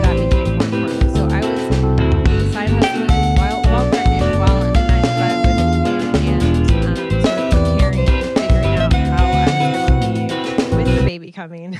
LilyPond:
<<
  \new Staff \with { instrumentName = "Soprano saxophone" } { \time 4/4 \key g \major \tempo 4 = 108 c''4 r2. | r4 g''8 fis''8 fis''8 d''8 fis''8 d''8 | d''8 f''2. r8 | r4 e''8 d''8 d''16 c''8. e''8. e''16 |
fis''2. r4 | }
  \new Staff \with { instrumentName = "Tine electric piano" } { \time 4/4 \key g \major <c' e' g' c''>4 r16 <c' e' g' b'>16 <c' e' g' b'>8 <c' e' fis' a'>8 <c' e' fis' a'>8 r16 <c' e' fis' a'>8 r16 | <b d' fis' aes' a'>4 r16 <b d' fis' a'>16 <b d' fis' a'>8. r16 <b d' fis' a'>8 r16 <b d' fis' a'>8 r16 | <b d' f' a'>4 r16 <b d' f' a'>16 <b d' f' a'>8 <b d' f' gis'>8 <b d' f' gis'>8 r16 <b d' f' gis'>8 r16 | <c' e' g' b'>4 r16 <c' e' g' b'>16 <c' e' g' b'>8. r16 <c' e' g' b'>8 r16 <c' e' g' b'>8 r16 |
<c' e' fis' b'>4 r16 <c' e' fis' b'>16 <c' e' fis' b'>8. r16 <c' e' fis' b'>8 r16 <c' e' fis' b'>8 r16 | }
  \new Staff \with { instrumentName = "Clean electric guitar" } { \time 4/4 \key g \major <c' g' b'>16 r16 <c' g' b'>16 <c' g' b'>16 r16 <c' g' b'>16 r4 <c' e' fis'>16 <c' e' fis'>16 r8 <c' e' fis'>16 <c' e' fis'>16 | <a b fis'>16 r16 <a b fis'>16 <a b g'>16 r16 <a b fis'>16 r4 <a b fis'>16 r8. <a b fis'>16 r16 | <a d' f'>16 r16 <a d' f'>16 <a d' f'>16 r16 <a d' f'>16 r4 <gis d' f'>16 <gis d' f'>16 r8 <gis d' f'>16 <gis d' f'>16 | <c' g' b'>16 r16 <c' g' b'>16 <c' g' c''>16 r16 <c' g' b'>16 r4 <c' g' b'>16 r8. <c' g' b'>16 r16 |
<c' fis' b'>16 r16 <c' fis' b'>16 <c' fis' b'>16 r16 <c' fis' b'>16 r4 <c' fis' b'>16 <c' fis' b'>16 r8 <c' fis' b'>16 <c' fis' b'>16 | }
  \new Staff \with { instrumentName = "Fingered electric bass" } { \clef bass \time 4/4 \key g \major a,,8 r16 a,,16 a,8 r8 d,8 r8 c,8 d,8 | g,,8 r16 g,,16 r8 d,8. r16 b,,8 r16 a,,16 e,,16 fis,,16 | b,,8 r16 b,,16 b,8 r16 a,16 e,8 r8 d,8 e,,8 | a,,8 r16 a,,16 r8 e,8 c,8 r8. b,,16 g,,16 a,,16 |
d,8 r16 d,16 d8 r16 c16 a,8 r8. a,,16 b,,16 c,16 | }
  \new DrumStaff \with { instrumentName = "Drums" } \drummode { \time 4/4 <hh bd>16 hh16 <hh bd>16 hh16 sn16 hh16 <hho sn>16 <hh bd>16 hh16 hh16 hh16 <hh sn>16 sn8 toml16 tomfh16 | <cymc bd>16 hh16 hh16 hh16 sn16 hh16 <hh bd sn>16 hh16 <hh bd>16 hh16 <hh bd>16 <hh sn>16 sn16 <hh bd>16 <hh sn>16 hh16 | <hh bd>16 hh16 <hh bd>16 <hh bd>16 sn16 hh16 hh16 <hh bd>16 hh16 hh16 hh16 <hh sn>16 sn16 hh16 <hh sn>16 hh16 | <hh bd>16 hh16 hh16 hh16 sn16 hh16 <hh bd sn>16 hh16 <hh bd>16 hh16 <hh bd>16 <hh sn>16 sn16 <hh bd sn>16 hh16 hh16 |
<hh bd>16 hh16 <hh bd>16 hh16 sn16 hh16 hho16 <hh bd>16 hh16 hh16 hh16 <hh sn>16 sn16 hh16 hho16 hh16 | }
>>